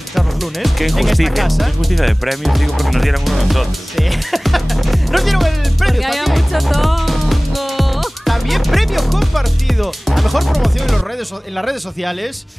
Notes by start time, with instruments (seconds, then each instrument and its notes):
Already playing: downlifter
0.07 snare, closed hi-hat
0.17 wobble bass D#1, kick, shaker
0.31 closed hi-hat
0.41 open hi-hat, shaker
0.55 closed hi-hat
0.65 wobble bass D#1, kick, snare, shaker
0.78 closed hi-hat
0.88 open hi-hat, shaker
1.02 wobble bass D#1, snare, closed hi-hat
1.12 wobble bass D#1, kick, shaker
1.26 closed hi-hat
1.36 open hi-hat, shaker
1.50 closed hi-hat
1.60 fm bass F#1, kick, snare, shaker
1.74 closed hi-hat
1.84 fm bass D#1, open hi-hat, shaker
1.98 closed hi-hat
2.08 kick, shaker
2.21 closed hi-hat
2.31 open hi-hat, shaker
2.45 wobble bass C#2, closed hi-hat
2.55 kick, snare, shaker
2.68 closed hi-hat
2.79 open hi-hat, shaker
2.92 wobble bass D#1, closed hi-hat
3.03 fm bass D#1, kick, shaker
3.16 snare, closed hi-hat
3.26 wobble bass F#1, snare, open hi-hat
3.40 closed hi-hat
3.50 kick, snare, shaker
3.64 closed hi-hat
3.74 open hi-hat, shaker
3.88 snare, closed hi-hat
3.98 wobble bass D#1, kick, shaker
4.12 closed hi-hat
4.22 open hi-hat, shaker
4.36 closed hi-hat
4.45 wobble bass D#1, kick, snare, shaker
4.59 closed hi-hat
4.70 open hi-hat, shaker
4.83 wobble bass D#1, snare, closed hi-hat
4.93 wobble bass D#1, kick, shaker
5.07 closed hi-hat
5.17 open hi-hat, shaker
5.31 closed hi-hat
5.40 fm bass F#1, kick, snare, shaker
5.55 closed hi-hat
5.65 fm bass D#1, open hi-hat, shaker
5.79 closed hi-hat
5.89 kick, shaker
6.03 closed hi-hat
6.12 open hi-hat, shaker
6.26 wobble bass C#2, closed hi-hat
6.35 kick, snare, shaker
6.50 closed hi-hat
6.60 open hi-hat, shaker
6.74 wobble bass D#1, closed hi-hat
6.83 fm bass D#1, kick, shaker
6.97 snare, closed hi-hat
7.08 wobble bass D#1, snare, open hi-hat
7.21 wobble bass D#1, closed hi-hat
7.31 kick, snare, shaker
7.45 closed hi-hat
7.55 open hi-hat, shaker
7.69 snare, closed hi-hat
7.79 wobble bass D#1, kick, shaker
7.93 closed hi-hat
8.03 open hi-hat, shaker
8.17 closed hi-hat
8.27 wobble bass D#1, kick, snare, shaker
8.40 closed hi-hat
8.50 open hi-hat, shaker
8.64 wobble bass D#1, snare, closed hi-hat
8.74 wobble bass D#1, kick, shaker
8.88 closed hi-hat
8.98 open hi-hat, shaker
9.12 closed hi-hat
9.22 fm bass F#1, kick, snare, shaker
9.36 closed hi-hat
9.46 fm bass D#1, open hi-hat, shaker
9.59 closed hi-hat
9.70 kick, shaker
9.83 closed hi-hat
9.93 open hi-hat, shaker
10.07 wobble bass C#2, closed hi-hat
10.17 kick, snare, shaker
10.31 closed hi-hat
10.41 open hi-hat, shaker
10.55 wobble bass D#1, closed hi-hat
10.65 wobble bass D#1, kick, shaker
10.78 snare, closed hi-hat
10.88 fm bass F#1, snare, open hi-hat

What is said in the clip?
escuchar los lunes Qué en esta injusticia, casa. qué injusticia de premios, digo, porque nos dieran uno a nosotros. Sí. nos dieron el premio Porque había también. mucho tongo. También premio compartido a mejor promoción en, los redes, en las redes sociales.